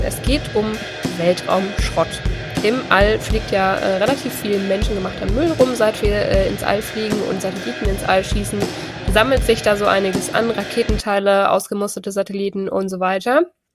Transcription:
0.27 kick loud
0.27 crash medium
0.74 crash medium
1.03 snare loud
1.03 crash medium
1.50 crash medium
1.79 kick loud
1.79 crash medium
2.26 kick medium
2.26 crash medium
2.55 snare loud
2.55 crash medium
3.01 kick medium
3.01 crash medium
3.30 kick loud
3.30 crash medium
3.77 crash medium
4.06 snare loud
4.06 crash medium
4.53 crash medium
4.82 kick loud
4.82 crash medium
5.28 kick medium
5.28 crash medium
5.46 snare soft
5.59 snare loud
5.59 crash medium
6.05 kick medium
6.05 crash medium
6.34 kick loud
6.34 crash medium
6.81 crash medium
7.10 snare loud
7.10 crash medium
7.56 crash medium
7.85 kick loud
7.85 crash medium
8.32 kick medium
8.32 crash medium
8.60 snare loud
8.60 crash medium
9.08 kick medium
9.08 crash medium
9.37 kick loud
9.37 crash medium
9.84 crash medium
10.13 snare loud
10.13 crash medium
10.60 crash medium
10.89 kick loud
10.89 crash medium

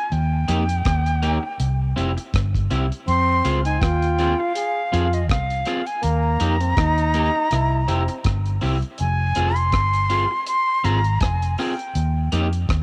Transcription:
0.00 0.14 G#5 loud
0.12 0.45 D#2 loud
0.12 2.34 G5 loud
0.12 closed hi-hat medium
0.48 0.82 F2 medium
0.48 0.63 A#3 medium
0.48 0.63 D#4 loud
0.48 0.63 G4 loud
0.48 closed hi-hat loud
0.69 closed hi-hat medium
0.85 1.37 D#2 loud
0.85 kick loud
0.85 cross-stick loud
0.85 closed hi-hat medium
1.06 closed hi-hat soft
1.22 1.37 A#3 medium
1.22 1.37 D#4 medium
1.22 1.37 G4 loud
1.22 closed hi-hat medium
1.43 muted clean electric guitar stroke medium
1.60 1.93 C2 loud
1.60 closed hi-hat medium
1.96 2.15 F1 medium
1.96 2.11 C4 medium
1.96 2.11 E4 medium
1.96 2.11 G4 medium
1.96 closed hi-hat medium
2.17 muted clean electric guitar stroke soft
2.17 closed hi-hat medium
2.34 2.67 G1 medium
2.34 kick loud
2.34 cross-stick loud
2.34 closed hi-hat loud
2.54 kick medium
2.54 closed hi-hat medium
2.71 2.89 C2 medium
2.71 2.85 C4 medium
2.71 2.85 E4 medium
2.71 2.85 G4 medium
2.71 closed hi-hat medium
2.92 closed hi-hat medium
3.07 3.40 F2 loud
3.07 3.62 C4 loud
3.07 3.61 C6 loud
3.07 closed hi-hat medium
3.45 3.78 C#2 medium
3.45 3.59 C4 medium
3.45 3.59 F4 loud
3.45 3.59 G#4 loud
3.45 closed hi-hat medium
3.65 3.83 D#4 medium
3.65 3.82 G#5 loud
3.65 closed hi-hat medium
3.81 4.33 D#2 loud
3.81 4.51 F4 loud
3.81 4.41 G5 loud
3.81 kick loud
3.81 cross-stick loud
3.81 closed hi-hat medium
4.02 closed hi-hat soft
4.18 4.33 C4 medium
4.18 4.33 F4 medium
4.18 4.33 G#4 medium
4.18 closed hi-hat medium
4.39 5.15 F5 loud
4.39 muted clean electric guitar stroke soft
4.55 4.85 G#4 loud
4.55 closed hi-hat loud
4.92 5.30 F2 loud
4.92 5.06 C4 medium
4.92 5.22 F4 medium
4.92 5.07 F4 medium
4.92 5.07 G#4 loud
4.92 closed hi-hat medium
5.13 5.30 D#5 medium
5.13 closed hi-hat medium
5.29 5.62 C2 medium
5.29 5.88 F5 medium
5.29 kick loud
5.29 cross-stick loud
5.29 closed hi-hat loud
5.50 closed hi-hat medium
5.65 5.81 C4 medium
5.65 5.81 F4 medium
5.65 5.81 G#4 medium
5.65 cross-stick medium
5.65 closed hi-hat medium
5.86 6.05 G#5 medium
5.86 closed hi-hat medium
6.02 6.37 D#2 loud
6.02 6.57 A#3 loud
6.02 8.62 A#5 loud
6.02 closed hi-hat medium
6.40 6.73 F2 medium
6.40 6.54 A#3 medium
6.40 6.55 D#4 medium
6.40 6.55 G4 loud
6.40 closed hi-hat medium
6.60 6.74 C4 medium
6.60 closed hi-hat medium
6.77 7.29 D#2 loud
6.77 7.47 D#4 loud
6.77 kick loud
6.77 cross-stick loud
6.77 closed hi-hat medium
6.98 closed hi-hat soft
7.14 7.29 A#3 medium
7.14 7.29 D#4 medium
7.14 7.29 G4 loud
7.14 closed hi-hat medium
7.36 muted clean electric guitar stroke soft
7.51 7.85 C2 loud
7.51 7.81 E4 medium
7.51 cross-stick medium
7.51 closed hi-hat medium
7.87 8.07 F1 loud
7.87 8.17 C4 medium
7.87 8.02 C4 medium
7.87 8.03 E4 medium
7.87 8.03 G4 medium
7.87 closed hi-hat medium
8.08 muted clean electric guitar stroke soft
8.08 closed hi-hat medium
8.24 8.58 G1 loud
8.24 kick loud
8.24 cross-stick loud
8.24 closed hi-hat loud
8.46 closed hi-hat soft
8.61 8.81 C2 loud
8.61 8.76 C4 medium
8.61 8.77 E4 medium
8.61 8.77 G4 medium
8.61 open hi-hat medium
8.83 closed hi-hat soft
8.98 9.33 F1 loud
8.98 9.58 G#5 loud
8.98 closed hi-hat medium
9.35 9.73 F1 loud
9.35 9.50 C4 medium
9.35 9.51 F4 loud
9.35 9.51 G#4 loud
9.35 closed hi-hat medium
9.56 10.47 C6 loud
9.56 closed hi-hat medium
9.72 10.25 G1 loud
9.72 kick loud
9.72 cross-stick loud
9.72 closed hi-hat medium
9.93 closed hi-hat soft
10.10 10.24 C4 medium
10.10 10.25 F4 medium
10.10 10.25 G#4 medium
10.10 closed hi-hat medium
10.31 muted clean electric guitar stroke soft
10.46 10.86 C6 loud
10.46 closed hi-hat loud
10.84 11.17 G#1 loud
10.84 10.98 C4 medium
10.84 10.98 F4 medium
10.84 10.99 G#4 loud
10.84 11.23 A#5 loud
10.84 closed hi-hat medium
11.04 closed hi-hat medium
11.21 11.54 F1 medium
11.21 11.61 G#5 medium
11.21 kick loud
11.21 cross-stick loud
11.21 closed hi-hat loud
11.42 closed hi-hat medium
11.58 11.72 C4 medium
11.58 11.73 F4 medium
11.58 11.73 G#4 loud
11.58 12.32 G5 medium
11.58 cross-stick medium
11.58 open hi-hat medium
11.79 closed hi-hat medium
11.95 12.28 D#2 loud
11.95 closed hi-hat medium
12.32 12.65 F2 medium
12.32 12.46 A#3 medium
12.32 12.47 D#4 loud
12.32 12.47 G4 loud
12.32 closed hi-hat loud
12.53 closed hi-hat medium
12.69 12.82 D#2 loud
12.69 kick loud
12.69 cross-stick loud
12.69 closed hi-hat medium

